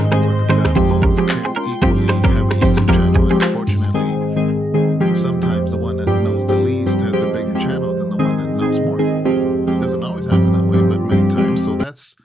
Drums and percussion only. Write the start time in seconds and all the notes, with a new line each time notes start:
0.11 finger snap, cross-stick, shaker
0.22 shaker
0.38 shaker
0.49 finger snap, cross-stick, shaker
0.65 finger snap, cross-stick, shaker
0.76 kick, shaker
0.91 shaker
1.02 kick, shaker
1.17 shaker
1.29 clap, shaker
1.45 shaker
1.55 shaker
1.71 shaker
1.82 finger snap, kick, cross-stick, shaker
1.98 shaker
2.08 finger snap, cross-stick, shaker
2.24 finger snap, kick, cross-stick, shaker
2.35 shaker
2.51 finger snap, cross-stick, shaker
2.62 kick, open hi-hat, shaker
2.77 finger snap, cross-stick, shaker
2.88 kick, shaker
3.03 shaker
3.14 kick, shaker
3.29 shaker
3.41 clap, shaker
3.57 shaker
3.67 open hi-hat, shaker
3.83 shaker